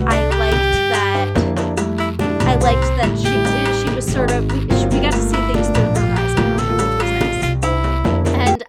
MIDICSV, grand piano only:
0, 0, Header, 1, 2, 480
1, 0, Start_track
1, 0, Tempo, 417827
1, 126, Time_signature, 4, 2, 24, 8
1, 9827, End_track
2, 0, Start_track
2, 0, Title_t, "Grand piano"
2, 0, Program_c, 0, 0
2, 0, Note_on_c, 0, 57, 77
2, 0, Note_on_c, 0, 59, 74
2, 1, Note_on_c, 0, 66, 86
2, 118, Note_off_c, 0, 57, 0
2, 120, Note_off_c, 0, 59, 0
2, 124, Note_off_c, 0, 66, 0
2, 1549, Note_on_c, 0, 58, 110
2, 1560, Note_on_c, 0, 62, 90
2, 1565, Note_on_c, 0, 64, 113
2, 1726, Note_off_c, 0, 58, 0
2, 1732, Note_off_c, 0, 62, 0
2, 1734, Note_off_c, 0, 64, 0
2, 1797, Note_on_c, 0, 62, 91
2, 1798, Note_on_c, 0, 58, 88
2, 1807, Note_on_c, 0, 64, 102
2, 1971, Note_off_c, 0, 58, 0
2, 1971, Note_off_c, 0, 62, 0
2, 1975, Note_off_c, 0, 64, 0
2, 2034, Note_on_c, 0, 55, 83
2, 2038, Note_on_c, 0, 57, 78
2, 2044, Note_on_c, 0, 64, 95
2, 2377, Note_off_c, 0, 55, 0
2, 2379, Note_off_c, 0, 57, 0
2, 2382, Note_off_c, 0, 64, 0
2, 2514, Note_on_c, 0, 55, 77
2, 2522, Note_on_c, 0, 57, 70
2, 2524, Note_on_c, 0, 62, 84
2, 2605, Note_off_c, 0, 55, 0
2, 2609, Note_off_c, 0, 57, 0
2, 2610, Note_off_c, 0, 62, 0
2, 2639, Note_on_c, 0, 55, 64
2, 2644, Note_on_c, 0, 57, 61
2, 2652, Note_on_c, 0, 64, 71
2, 3232, Note_off_c, 0, 55, 0
2, 3234, Note_off_c, 0, 57, 0
2, 3238, Note_off_c, 0, 64, 0
2, 3481, Note_on_c, 0, 55, 84
2, 3489, Note_on_c, 0, 57, 75
2, 3492, Note_on_c, 0, 64, 95
2, 3737, Note_off_c, 0, 55, 0
2, 3740, Note_off_c, 0, 57, 0
2, 3742, Note_off_c, 0, 64, 0
2, 3843, Note_on_c, 0, 55, 80
2, 3849, Note_on_c, 0, 57, 75
2, 3857, Note_on_c, 0, 64, 91
2, 3943, Note_off_c, 0, 55, 0
2, 3960, Note_on_c, 0, 55, 78
2, 3967, Note_on_c, 0, 60, 70
2, 3969, Note_off_c, 0, 57, 0
2, 3972, Note_off_c, 0, 64, 0
2, 3973, Note_on_c, 0, 63, 84
2, 4732, Note_off_c, 0, 55, 0
2, 4735, Note_off_c, 0, 60, 0
2, 4738, Note_off_c, 0, 63, 0
2, 5394, Note_on_c, 0, 54, 111
2, 5399, Note_on_c, 0, 58, 101
2, 5403, Note_on_c, 0, 60, 104
2, 5404, Note_on_c, 0, 65, 124
2, 5569, Note_off_c, 0, 54, 0
2, 5571, Note_off_c, 0, 58, 0
2, 5574, Note_off_c, 0, 60, 0
2, 5574, Note_off_c, 0, 65, 0
2, 5641, Note_on_c, 0, 54, 99
2, 5643, Note_on_c, 0, 58, 90
2, 5644, Note_on_c, 0, 60, 90
2, 5649, Note_on_c, 0, 65, 110
2, 5812, Note_off_c, 0, 54, 0
2, 5813, Note_off_c, 0, 58, 0
2, 5814, Note_off_c, 0, 60, 0
2, 5816, Note_off_c, 0, 65, 0
2, 5884, Note_on_c, 0, 57, 96
2, 5889, Note_on_c, 0, 58, 79
2, 5894, Note_on_c, 0, 65, 101
2, 6222, Note_off_c, 0, 57, 0
2, 6225, Note_off_c, 0, 58, 0
2, 6227, Note_off_c, 0, 65, 0
2, 6358, Note_on_c, 0, 57, 74
2, 6360, Note_on_c, 0, 58, 70
2, 6369, Note_on_c, 0, 65, 92
2, 6447, Note_off_c, 0, 57, 0
2, 6448, Note_off_c, 0, 58, 0
2, 6452, Note_off_c, 0, 65, 0
2, 6483, Note_on_c, 0, 57, 66
2, 6489, Note_on_c, 0, 58, 65
2, 6492, Note_on_c, 0, 65, 76
2, 7073, Note_off_c, 0, 57, 0
2, 7076, Note_off_c, 0, 58, 0
2, 7078, Note_off_c, 0, 65, 0
2, 7312, Note_on_c, 0, 57, 83
2, 7318, Note_on_c, 0, 58, 84
2, 7327, Note_on_c, 0, 65, 91
2, 7572, Note_off_c, 0, 57, 0
2, 7575, Note_off_c, 0, 58, 0
2, 7579, Note_off_c, 0, 65, 0
2, 7683, Note_on_c, 0, 57, 81
2, 7687, Note_on_c, 0, 58, 75
2, 7690, Note_on_c, 0, 65, 95
2, 7789, Note_off_c, 0, 65, 0
2, 7797, Note_on_c, 0, 55, 75
2, 7803, Note_on_c, 0, 61, 74
2, 7806, Note_off_c, 0, 57, 0
2, 7806, Note_on_c, 0, 65, 78
2, 7807, Note_off_c, 0, 58, 0
2, 8570, Note_off_c, 0, 55, 0
2, 8573, Note_off_c, 0, 61, 0
2, 8575, Note_off_c, 0, 65, 0
2, 9238, Note_on_c, 0, 58, 89
2, 9243, Note_on_c, 0, 62, 79
2, 9246, Note_on_c, 0, 64, 97
2, 9410, Note_off_c, 0, 58, 0
2, 9413, Note_off_c, 0, 62, 0
2, 9414, Note_off_c, 0, 64, 0
2, 9471, Note_on_c, 0, 58, 99
2, 9479, Note_on_c, 0, 62, 83
2, 9483, Note_on_c, 0, 64, 106
2, 9647, Note_off_c, 0, 58, 0
2, 9651, Note_off_c, 0, 62, 0
2, 9652, Note_off_c, 0, 64, 0
2, 9712, Note_on_c, 0, 57, 103
2, 9719, Note_on_c, 0, 65, 87
2, 9724, Note_on_c, 0, 67, 110
2, 9827, Note_off_c, 0, 57, 0
2, 9827, Note_off_c, 0, 65, 0
2, 9827, Note_off_c, 0, 67, 0
2, 9827, End_track
0, 0, End_of_file